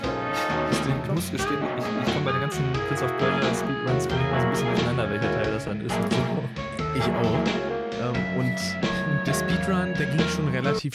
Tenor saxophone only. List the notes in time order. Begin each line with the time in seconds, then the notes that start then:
Already playing: C#4
1.39 G#4
1.61 F#4
1.82 G#4
2.06 F#4
2.27 G#4
2.51 F#4
2.74 G#4
2.97 F#4
3.19 G#4
3.42 F#4
3.65 G#4
3.88 F#4
4.10 G#4
4.33 F#4
4.56 G#4
4.78 F#4
5.03 C#4
6.58 C#5
6.80 A4
7.04 F#4
7.26 E4
7.48 C#4
7.70 A#3